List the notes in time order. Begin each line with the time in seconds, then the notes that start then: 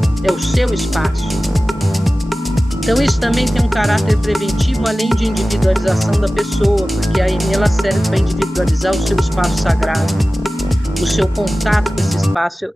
Already playing: A2
0.03 D4, kick, mid tom, shaker
0.17 E1, shaker
0.28 C4, cross-stick, open hi-hat
0.42 A1, closed hi-hat, shaker
0.54 kick, shaker
0.67 A1 E4, shaker
0.79 open hi-hat
0.93 E3, closed hi-hat, shaker
1.05 G1, kick, cross-stick, shaker
1.18 A3, closed hi-hat, shaker
1.30 open hi-hat
1.44 G1, closed hi-hat, shaker
1.55 A3, kick, shaker
1.69 cross-stick, closed hi-hat, shaker
1.81 G2 E3, mid tom, open hi-hat
1.94 closed hi-hat, shaker
2.06 D4, kick, shaker
2.20 D1, shaker
2.32 B3, cross-stick, open hi-hat
2.45 G1, closed hi-hat, shaker
2.57 kick, mid tom, shaker
2.71 G1 E4, shaker
2.83 open hi-hat
2.96 E3, closed hi-hat, shaker
3.08 G1, kick, cross-stick, mid tom, shaker
3.21 A3, closed hi-hat, shaker
3.34 open hi-hat
3.47 G1, closed hi-hat, shaker
3.59 A3, kick, shaker
3.72 cross-stick, closed hi-hat, shaker
3.84 G2 E3, mid tom, open hi-hat
3.98 closed hi-hat, shaker
4.10 D4, kick, mid tom, shaker
4.23 D2, shaker
4.35 A3, cross-stick, open hi-hat
4.48 G1, closed hi-hat, shaker
4.61 kick, shaker
4.74 D2 A3, shaker
4.86 open hi-hat
4.99 A3, closed hi-hat, shaker
5.11 A1, kick, cross-stick, shaker
5.25 A3, closed hi-hat, shaker
5.37 open hi-hat
5.50 A1, closed hi-hat, shaker
5.62 A3, kick, shaker
5.76 cross-stick, closed hi-hat, shaker
5.88 A2 E3, mid tom, open hi-hat
6.01 closed hi-hat, shaker
6.13 D4, kick, shaker
6.27 E1, shaker
6.38 C4, cross-stick, open hi-hat
6.52 A1, closed hi-hat, shaker
6.64 kick, mid tom, shaker
6.77 A1 E4, shaker
6.89 open hi-hat
7.03 E3, closed hi-hat, shaker
7.15 A1, kick, cross-stick, mid tom, shaker
7.28 A3, closed hi-hat, shaker
7.40 open hi-hat
7.54 A1, closed hi-hat, shaker
7.66 A3, kick, shaker
7.79 cross-stick, closed hi-hat, shaker
7.91 A2 E3, mid tom, open hi-hat
8.04 closed hi-hat, shaker
8.16 D4, kick, mid tom, shaker
8.30 E1, shaker
8.42 C4, cross-stick, open hi-hat
8.55 A1, closed hi-hat, shaker
8.68 kick, shaker
8.81 A1 E4, shaker
8.93 open hi-hat
9.06 E3, closed hi-hat, shaker
9.18 G1, kick, cross-stick, shaker
9.32 A3, closed hi-hat, shaker
9.44 open hi-hat
9.57 G1, closed hi-hat, shaker
9.69 A3, kick, shaker
9.83 cross-stick, closed hi-hat, shaker
9.94 G2 E3, mid tom, open hi-hat
10.08 closed hi-hat, shaker
10.20 D4, kick, shaker
10.33 D1, shaker
10.45 B3, cross-stick, open hi-hat
10.59 G1, closed hi-hat, shaker
10.71 kick, mid tom, shaker
10.84 G1 E4, shaker
10.96 open hi-hat
11.09 E3, closed hi-hat, shaker
11.22 G1, kick, cross-stick, mid tom, shaker
11.35 A3, closed hi-hat, shaker
11.47 open hi-hat
11.60 G1, closed hi-hat, shaker
11.72 A3, kick, shaker
11.86 cross-stick, closed hi-hat, shaker
11.98 G2 E3, mid tom, open hi-hat
12.11 closed hi-hat, shaker
12.23 D4, mid tom, shaker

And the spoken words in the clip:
é o seu espaço. Então, isso também tem um caráter preventivo, além de individualização da pessoa, porque a ENI ela serve para individualizar o seu espaço sagrado, o seu contato com esse espaço.